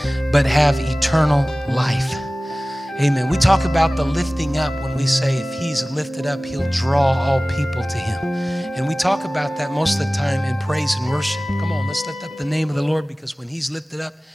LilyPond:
<<
  \new Staff \with { instrumentName = "Clarinet" } { \time 4/4 \key c \major \tempo 4 = 73 c''8 e''4 g''8 g''8 a''8 a''8 g''8 | e''8. d''8 r16 e''8 e''4. r8 | c''8 f''4 g''4 g''8 a''4 | g''4 a''8 b''2 r8 | }
  \new Staff \with { instrumentName = "Steel-string acoustic guitar" } { \time 4/4 \key c \major << { r8 g'8 c''8 e'16 g'16 e'4 e'8 g'8 | <a c' e' c''>8 e'8 c''8 e'8 c'4 c'8 e'8 | <a c' f' a'>8 f'8 a'8 f'8 c'4 c'8 f'8 | r8 c''8 c''8 a'16 c''16 r8 b'8 b'8 b'8 | } \\ { c2~ c8 g4. | c2~ c8 a4. | f2~ f8 a4. | g2 g2 | } >> }
  \new Staff \with { instrumentName = "FM bass" } { \clef bass \time 4/4 \key c \major c,2 c8 r4. | c,2 c8 r4. | f,2 f8 r4. | g,2 g,8 r4. | }
>>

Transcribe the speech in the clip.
but have eternal life. Amen. We talk about the lifting up when we say if he's lifted up, he'll draw all people to him. And we talk about that most of the time in praise and worship. Come on, let's lift up the name of the Lord because when he's lifted up,